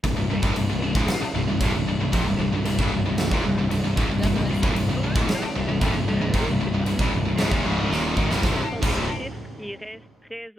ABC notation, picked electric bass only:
X:1
M:4/4
L:1/16
Q:1/4=114
K:Cm
V:1 name="Picked electric bass" clef=bass
C,,, C,,, C,,, C,,, C,,, C,,, C,,, _D,,, z2 C,,, C,,, C,,, C,,, C,,, C,,, | F,,, C,,, C,,, C,,, C,,, C,,, C,,, C,,, C,,, E,,, C,,, C,,, C,,, C,,, _D,,, C,,, | C,,, C,,, C,,, C,,, C,,, C,,, C,,, _D,,, z2 C,,, C,,, C,,, C,,, C,,, C,,, | F,,, C,,, C,,, C,,, C,,, C,,, C,,, C,,, _D,,, E,,, D,,,2 E,,,2 A,,, C,,, |
C,,, z2 C,,,2 z8 z3 |]